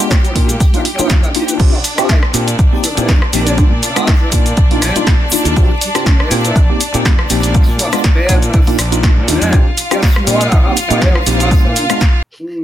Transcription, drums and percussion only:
0.11 kick loud
0.11 snare loud
0.11 closed hi-hat medium
0.11 shaker medium
0.25 closed hi-hat medium
0.25 shaker soft
0.36 kick medium
0.36 open hi-hat loud
0.49 closed hi-hat medium
0.49 shaker medium
0.60 kick loud
0.60 closed hi-hat medium
0.60 shaker medium
0.74 open hi-hat medium
0.74 shaker soft
0.85 open hi-hat loud
0.99 closed hi-hat soft
0.99 shaker medium
1.10 kick loud
1.10 snare loud
1.10 closed hi-hat medium
1.10 shaker medium
1.24 closed hi-hat soft
1.24 shaker soft
1.35 open hi-hat loud
1.48 closed hi-hat soft
1.48 shaker medium
1.60 kick loud
1.60 closed hi-hat medium
1.60 crash loud
1.60 shaker soft
1.84 open hi-hat loud
1.84 shaker medium
1.98 cross-stick medium
1.98 closed hi-hat medium
1.98 shaker soft
2.09 kick loud
2.09 snare loud
2.09 closed hi-hat medium
2.09 shaker soft
2.23 cross-stick medium
2.34 open hi-hat loud
2.34 shaker medium
2.48 closed hi-hat medium
2.48 shaker soft
2.59 kick loud
2.59 closed hi-hat medium
2.59 shaker soft
2.84 open hi-hat loud
2.84 shaker medium
2.97 closed hi-hat medium
2.97 shaker soft
3.08 kick loud
3.08 snare loud
3.08 closed hi-hat medium
3.08 shaker soft
3.22 cross-stick medium
3.33 open hi-hat loud
3.33 shaker medium
3.47 closed hi-hat medium
3.47 shaker soft
3.58 kick loud
3.58 closed hi-hat medium
3.58 shaker soft
3.83 open hi-hat loud
3.83 shaker medium
3.96 cross-stick medium
3.96 closed hi-hat medium
3.96 shaker soft
4.07 kick loud
4.07 snare loud
4.07 closed hi-hat medium
4.07 shaker soft
4.32 kick medium
4.32 open hi-hat loud
4.32 shaker medium
4.46 closed hi-hat medium
4.46 shaker soft
4.57 kick loud
4.57 closed hi-hat medium
4.57 shaker soft
4.71 open hi-hat medium
4.82 cross-stick medium
4.82 open hi-hat loud
4.82 shaker medium
4.96 closed hi-hat medium
4.96 shaker soft
5.07 kick loud
5.07 snare loud
5.07 closed hi-hat medium
5.07 shaker soft
5.32 open hi-hat loud
5.32 shaker medium
5.45 closed hi-hat medium
5.45 shaker soft
5.56 kick loud
5.56 closed hi-hat medium
5.56 shaker soft
5.81 open hi-hat loud
5.81 shaker medium
5.95 cross-stick medium
5.95 closed hi-hat medium
5.95 shaker soft
6.06 kick loud
6.06 snare loud
6.06 closed hi-hat medium
6.06 shaker soft
6.20 cross-stick medium
6.31 open hi-hat loud
6.31 shaker medium
6.45 closed hi-hat medium
6.45 shaker soft
6.56 kick loud
6.56 closed hi-hat medium
6.56 shaker soft
6.81 open hi-hat loud
6.81 shaker medium
6.94 closed hi-hat medium
6.94 shaker soft
7.05 kick loud
7.05 snare loud
7.05 closed hi-hat medium
7.05 shaker soft
7.19 cross-stick medium
7.30 open hi-hat loud
7.30 shaker medium
7.43 closed hi-hat medium
7.43 shaker soft
7.55 kick loud
7.55 closed hi-hat medium
7.55 shaker soft
7.79 open hi-hat loud
7.79 shaker medium
7.93 cross-stick medium
7.93 closed hi-hat medium
7.93 shaker soft
8.04 kick loud
8.04 snare loud
8.04 closed hi-hat medium
8.04 shaker soft
8.29 kick medium
8.29 open hi-hat loud
8.29 shaker medium
8.42 closed hi-hat medium
8.42 shaker soft
8.54 kick loud
8.54 closed hi-hat medium
8.54 shaker soft
8.67 open hi-hat medium
8.79 cross-stick medium
8.79 open hi-hat loud
8.79 shaker medium
8.92 closed hi-hat medium
8.92 shaker soft
9.03 kick loud
9.03 snare loud
9.03 closed hi-hat soft
9.03 shaker soft
9.28 open hi-hat loud
9.28 shaker medium
9.42 closed hi-hat medium
9.42 shaker soft
9.53 kick loud
9.53 closed hi-hat soft
9.53 shaker soft
9.77 open hi-hat loud
9.77 shaker medium
9.91 cross-stick medium
9.91 closed hi-hat medium
9.91 shaker soft
10.03 kick loud
10.03 snare loud
10.03 closed hi-hat medium
10.03 shaker soft
10.16 cross-stick medium
10.27 open hi-hat loud
10.27 shaker medium
10.41 closed hi-hat medium
10.41 shaker soft
10.52 kick loud
10.52 closed hi-hat medium
10.52 shaker soft
10.77 open hi-hat loud
10.77 shaker medium
10.91 closed hi-hat medium
10.91 shaker soft
11.02 kick loud
11.02 snare loud
11.02 closed hi-hat soft
11.02 shaker soft
11.15 cross-stick medium
11.27 open hi-hat loud
11.27 shaker medium
11.40 closed hi-hat medium
11.40 shaker soft
11.51 kick loud
11.51 closed hi-hat medium
11.51 shaker soft
11.76 open hi-hat loud
11.76 shaker medium
11.90 cross-stick medium
11.90 closed hi-hat medium
11.90 shaker soft
12.01 kick loud
12.01 snare loud
12.01 closed hi-hat medium
12.01 shaker soft

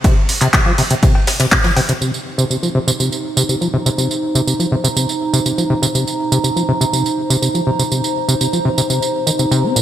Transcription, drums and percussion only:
0.04 kick loud
0.04 closed hi-hat medium
0.04 ride medium
0.29 open hi-hat loud
0.29 ride medium
0.41 clap soft
0.41 closed hi-hat medium
0.41 ride soft
0.53 kick loud
0.53 snare loud
0.53 clap loud
0.53 closed hi-hat medium
0.53 ride medium
0.53 cowbell medium
0.78 open hi-hat medium
0.78 ride medium
0.90 closed hi-hat medium
1.03 kick loud
1.03 closed hi-hat medium
1.03 ride medium
1.15 cowbell soft
1.27 snare loud
1.27 open hi-hat medium
1.27 open hi-hat loud
1.40 snare loud
1.40 closed hi-hat medium
1.40 open hi-hat medium
1.51 kick loud
1.51 snare loud
1.51 clap loud
1.51 closed hi-hat medium
1.64 snare loud
1.64 open hi-hat medium
1.76 open hi-hat medium
1.76 ride soft
1.76 cowbell medium
1.89 snare soft
1.89 closed hi-hat medium
1.89 ride medium
2.02 tambourine soft
2.14 tambourine soft
2.39 tambourine medium
2.51 tambourine medium
2.63 tambourine soft
2.88 tambourine medium
3.00 tambourine medium
3.12 tambourine soft
3.37 tambourine medium
3.49 tambourine medium
3.62 tambourine soft
3.86 tambourine medium
3.98 tambourine soft
4.11 tambourine soft
4.35 tambourine medium
4.48 tambourine soft
4.60 tambourine soft
4.84 tambourine medium
4.97 tambourine medium
5.09 tambourine soft
5.34 tambourine medium
5.46 tambourine medium
5.58 tambourine soft
5.83 tambourine medium
5.95 tambourine soft
6.07 tambourine soft
6.32 tambourine medium
6.44 tambourine medium
6.57 tambourine soft
6.81 tambourine medium
6.93 tambourine soft
7.06 tambourine soft
7.30 tambourine medium
7.42 tambourine soft
7.55 tambourine soft
7.79 tambourine medium
7.92 tambourine medium
8.04 tambourine soft
8.29 tambourine medium
8.41 tambourine medium
8.53 tambourine soft
8.78 tambourine medium
8.90 tambourine soft
9.02 tambourine soft
9.27 tambourine medium
9.39 tambourine medium
9.52 tambourine soft
9.76 tambourine medium

